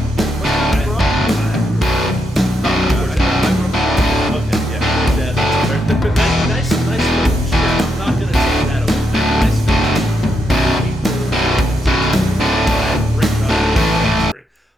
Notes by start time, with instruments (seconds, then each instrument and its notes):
Already playing: picked electric bass D1, overdriven electric guitar D2 A2
0.18 picked electric bass D1, overdriven electric guitar D2 A2, snare, open hi-hat
0.45 picked electric bass D1, overdriven electric guitar D2 A2 D3
0.72 picked electric bass D1, overdriven electric guitar D2 A2, kick, open hi-hat
0.99 picked electric bass F#1, overdriven electric guitar D2 A2 D3, kick
1.27 picked electric bass A1, overdriven electric guitar D2 A2, snare, open hi-hat
1.54 picked electric bass A#1, overdriven electric guitar D2 A2
1.81 picked electric bass B0, overdriven electric guitar B1 F#2 B2, kick, open hi-hat
2.09 picked electric bass B0, overdriven electric guitar B1 F#2
2.36 picked electric bass B1, overdriven electric guitar B1 F#2, snare, open hi-hat
2.64 picked electric bass B0, overdriven electric guitar B1 F#2 B2
2.90 picked electric bass B0, overdriven electric guitar B1 F#2, kick, open hi-hat
3.17 picked electric bass B0, overdriven electric guitar B1 F#2 B2, kick
3.43 picked electric bass C#1, overdriven electric guitar B1 F#2, snare, open hi-hat
3.72 picked electric bass D1, overdriven electric guitar D2 A2 D3
3.97 picked electric bass D1, overdriven electric guitar D2, kick, open hi-hat
4.01 overdriven electric guitar A2 D3
4.26 picked electric bass D1, overdriven electric guitar D2 A2
4.52 picked electric bass D1, overdriven electric guitar D2 A2, snare, open hi-hat
4.80 picked electric bass D1, overdriven electric guitar D2 A2 D3
5.07 picked electric bass D1, overdriven electric guitar D2 A2, kick, open hi-hat
5.35 picked electric bass F#1, overdriven electric guitar D2 A2 D3
5.63 picked electric bass A1, overdriven electric guitar D2 A2, snare
5.75 high tom
5.88 picked electric bass B0, overdriven electric guitar D2 A2, mid tom
6.02 floor tom
6.16 picked electric bass E1, overdriven electric guitar E2 B2 E3, kick, crash
6.43 picked electric bass E1, overdriven electric guitar E2 B2
6.71 picked electric bass E2, overdriven electric guitar E2 B2, snare, open hi-hat
6.97 picked electric bass E1, overdriven electric guitar E2 B2 E3
7.25 picked electric bass E1, overdriven electric guitar E2 B2, kick, open hi-hat
7.52 picked electric bass E1, overdriven electric guitar E2 B2 E3, kick
7.67 snare
7.79 picked electric bass E1, overdriven electric guitar E2 B2, snare, open hi-hat
8.07 picked electric bass C#1, overdriven electric guitar E2 B2
8.34 picked electric bass D1, overdriven electric guitar D2 A2 D3, kick, open hi-hat
8.61 picked electric bass D1, overdriven electric guitar D2 A2
8.87 picked electric bass D1, overdriven electric guitar D2 A2, snare, open hi-hat
9.14 picked electric bass D1, overdriven electric guitar D2 A2 D3
9.42 picked electric bass D1, overdriven electric guitar D2 A2, kick, open hi-hat
9.68 picked electric bass F#1, overdriven electric guitar D2 A2 D3, kick
9.83 snare
9.95 picked electric bass A1, overdriven electric guitar D2 A2, snare, open hi-hat
10.23 picked electric bass B0, overdriven electric guitar D2 A2
10.50 picked electric bass B0, overdriven electric guitar B1 F#2 B2, kick, open hi-hat
10.77 picked electric bass B0, overdriven electric guitar B1 F#2
11.04 picked electric bass B1, overdriven electric guitar B1 F#2, snare, open hi-hat
11.20 snare
11.31 picked electric bass B0, overdriven electric guitar B1 F#2 B2
11.58 picked electric bass B0, overdriven electric guitar B1 F#2, kick, open hi-hat
11.85 picked electric bass B0, overdriven electric guitar B1 F#2 B2, kick
12.01 snare
12.13 picked electric bass B0, overdriven electric guitar B1 F#2, snare, open hi-hat
12.40 picked electric bass D1, overdriven electric guitar D2 A2 D3
12.66 picked electric bass D1, overdriven electric guitar D2 A2 D3, kick, open hi-hat
12.95 picked electric bass D1, overdriven electric guitar D2 A2
13.22 picked electric bass D1, overdriven electric guitar D2 A2, snare, open hi-hat
13.49 picked electric bass D1, overdriven electric guitar D2 A2 D3
13.76 picked electric bass A1, overdriven electric guitar A2 E3 A3, kick, open hi-hat
14.03 picked electric bass C#1, overdriven electric guitar A2 E3 A3
14.19 snare